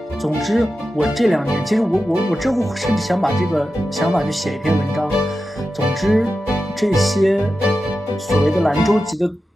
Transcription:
Already playing: glass harmonica F4 D5 F5, violin section A5 A#5
0.10 double bass section D2, cello section D2, violin section D4 F4 D5
0.33 cello section D2, violin section D4 A4 F5
0.56 double bass section D2, cello section D2, violin section D4 A4 F5
0.79 cello section D2, violin section D4 F4 D5
1.00 double bass section D2, cello section D2, violin section D4 A4 F5
1.23 cello section D2, violin section D4 A4 F5
1.47 double bass section G1, cello section G2, violin section B3 A4 D5, glass harmonica A4 D5 B5
1.93 double bass section G1, cello section G2, violin section B3 G4 B4
2.15 cello section G2, violin section B3 A4 D5
2.37 double bass section G1, cello section G2, violin section B3 A4 D5
2.60 cello section G2, violin section B3 G4 B4
2.81 double bass section G1, violin section B3 A4 D5
2.86 cello section G2
3.27 double bass section G1, cello section G2, violin section B3 A4 D5
3.73 double bass section G1, cello section G2, violin section B3 G4 B4, celesta C4 C5
3.96 cello section G2, violin section B3 A4 D5
4.19 double bass section G1, cello section G2, violin section B3 A4 D5
4.40 cello section G2, violin section B3 B4
4.44 violin section G4
4.64 double bass section G1, cello section G2, violin section B3 A4 D5
4.87 cello section G2, violin section B3 A4 D5
5.10 double bass section G1, cello section G2, violin section B3 A4 D5, glass harmonica A4 D5 B5
5.57 double bass section G1, cello section G2, violin section B3 G4 B4
5.79 cello section G2, violin section B3 A4 D5
6.02 double bass section G1, cello section G2, violin section B3 A4 D5
6.24 cello section G2, violin section B3 G4 B4
6.46 double bass section G1, cello section G2, violin section B3 A4 D5
6.93 double bass section G1, cello section G2, violin section B3 A4 D5
7.38 double bass section G1, cello section G2, violin section B3 G4 B4
7.61 cello section G2, violin section B3 A4 D5
7.83 double bass section G1, cello section G2, violin section B3 A4 D5
8.06 cello section G2, violin section B3 G4 B4
8.28 double bass section G1, cello section G2, violin section B3 A4 D5
8.52 cello section G2, violin section B3 A4 D5
8.73 double bass section D2, cello section D2, violin section A3 A4 F5 A5 B5 C6, glass harmonica A4 F5 A5, celesta B5

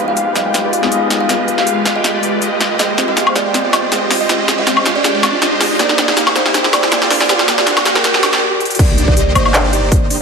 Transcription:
Already playing: grand piano G#3 B3 D#4 F4, riser
0.00 808-style bass D2
0.08 supersaw synth G#3 F4 G4 B4 F5, kalimba F5
0.17 closed hi-hat
0.35 808-style bass D2, kalimba D#5, snare, closed hi-hat
0.46 supersaw synth G#3 F4 G4 B4 G5
0.54 snare, closed hi-hat
0.64 supersaw synth G#3 F4 G4 B4 D5
0.73 kalimba F5, closed hi-hat
0.81 grand piano G#3 B3 D#4, snare
0.85 grand piano F4
0.92 supersaw synth G#3 F4 G4 B4 D#5, closed hi-hat
1.10 snare, closed hi-hat
1.20 supersaw synth G#3 F4 G4 B4 D#5, kalimba F5
1.27 808-style bass G1, grand piano G#3 B3 D#4 F4, supersaw synth G#3 F4 G4 B4 D#5, snare, closed hi-hat
1.48 808-style bass D2, closed hi-hat
1.58 supersaw synth G#3 F4 G4 B4 F5, kalimba F5, snare
1.67 closed hi-hat
1.85 808-style bass D2, snare, closed hi-hat
1.96 supersaw synth G#3 F4 G4 B4 G5, kalimba D#5
2.04 snare, closed hi-hat
2.14 supersaw synth G#3 F4 G4 B4 D5
2.23 closed hi-hat
2.42 supersaw synth G#3 F4 G4 B4 D#5, closed hi-hat
2.60 snare, closed hi-hat
2.71 supersaw synth G#3 F4 G4 B4 D#5
2.79 808-style bass F1, supersaw synth G#3 F4 G4 C5 D#5, synth arpeggio sound G#4, kalimba D#5, snare, closed hi-hat
2.98 synth arpeggio sound C4, snare, closed hi-hat
3.08 supersaw synth G#3 F4 G4 C5 F5, kalimba D#5
3.17 synth arpeggio sound F4, snare, closed hi-hat
3.27 high woodblock
3.35 808-style bass C2, synth arpeggio sound G#4, kalimba D5, snare, closed hi-hat
3.45 supersaw synth G#3 F4 G4 C5 G5
3.54 synth arpeggio sound C4, snare, closed hi-hat
3.64 supersaw synth G#3 F4 G4 C5 D5
3.73 synth arpeggio sound F4, kalimba D#5, snare, closed hi-hat, high woodblock
3.92 supersaw synth G#3 F4 G4 C5 D#5, synth arpeggio sound G#4, snare, closed hi-hat
4.11 synth arpeggio sound C4, snare, open hi-hat
4.20 supersaw synth G#3 F4 G4 C5 D#5, kalimba D#5
4.29 808-style bass F1, supersaw synth G#3 F4 G4 C5 D#5, synth arpeggio sound F4, snare, closed hi-hat
4.48 808-style bass C2, synth arpeggio sound G#4, snare, closed hi-hat
4.58 supersaw synth G#3 F4 G4 C5 F5, kalimba D#5
4.67 synth arpeggio sound C4, snare, closed hi-hat
4.77 high woodblock
4.86 808-style bass C2, synth arpeggio sound F4, snare, closed hi-hat
4.96 supersaw synth G#3 F4 G4 C5 G5, kalimba D5
5.04 synth arpeggio sound G#4, snare, closed hi-hat
5.14 supersaw synth G#3 F4 G4 C5 D5
5.23 synth arpeggio sound C4, snare, closed hi-hat, high woodblock
5.42 supersaw synth G#3 F4 G4 C5 D#5, synth arpeggio sound F4, snare, closed hi-hat
5.61 synth arpeggio sound G#4, snare, open hi-hat
5.71 supersaw synth G#3 F4 G4 C5 D#5
5.79 808-style bass A#1, supersaw synth A#3 G4 G#4 C5 D5, synth arpeggio sound A#3, kalimba D5, snare, closed hi-hat
5.89 snare
5.98 808-style bass F1, synth arpeggio sound D4, snare, closed hi-hat
6.08 supersaw synth A#3 G4 G#4 C5 F5, kalimba D5, snare
6.17 synth arpeggio sound G4, snare, closed hi-hat
6.27 snare, high woodblock
6.35 808-style bass F1, synth arpeggio sound A#3, kalimba C5, snare, closed hi-hat
6.46 supersaw synth A#3 G4 G#4 C5 G5, snare
6.54 synth arpeggio sound D4, snare, closed hi-hat
6.64 supersaw synth A#3 G4 G#4 C5 D5, snare
6.73 synth arpeggio sound G4, kalimba D5, snare, closed hi-hat, high woodblock
6.83 snare
6.92 synth arpeggio sound A#3, supersaw synth A#3 G4 G#4 C5 D5, snare, closed hi-hat
7.02 snare
7.11 synth arpeggio sound D4, snare, open hi-hat
7.21 supersaw synth A#3 G4 G#4 C5 D5, kalimba D5, snare
7.29 808-style bass A#1, supersaw synth A#3 G4 G#4 C5 D5, synth arpeggio sound G4, snare, closed hi-hat
7.39 snare
7.48 synth arpeggio sound A#3, snare, closed hi-hat
7.58 supersaw synth A#3 G4 G#4 C5 F5, kalimba D5, snare
7.67 synth arpeggio sound D4, snare, closed hi-hat
7.77 snare, high woodblock
7.85 808-style bass F1, synth arpeggio sound G4, snare, closed hi-hat
7.95 supersaw synth A#3 G4 G#4 C5 G5, kalimba A#4, snare
8.04 synth arpeggio sound A#3, snare, closed hi-hat
8.14 supersaw synth A#3 G4 G#4 C5 D5, snare
8.23 supersaw synth A#3 G4 G#4 C5 D5, synth arpeggio sound D4, snare, closed hi-hat, high woodblock
8.33 snare
8.60 closed hi-hat
8.65 closed hi-hat
8.70 closed hi-hat
8.75 closed hi-hat
8.79 808-style bass C2, supersaw synth A#3 D#4 G4 C5 D5, synth arpeggio sound A#3, kalimba D5, kick, closed hi-hat, crash, impact
8.98 synth arpeggio sound D4, closed hi-hat
9.08 supersaw synth A#3 D#4 G4 C5 D#5, kalimba D5, kick
9.17 synth arpeggio sound G4, closed hi-hat
9.35 808-style bass G1, synth arpeggio sound A#3, kalimba C5, closed hi-hat, high woodblock
9.45 supersaw synth A#3 D#4 G4 C5 F5, high woodblock
9.54 synth arpeggio sound D4, clap, closed hi-hat
9.64 supersaw synth A#3 D#4 G4 C5 D5
9.73 supersaw synth A#3 D#4 G4 C5 D5, synth arpeggio sound G4, kalimba D5, closed hi-hat
9.92 synth arpeggio sound A#3, kick, closed hi-hat
10.10 synth arpeggio sound D4, open hi-hat

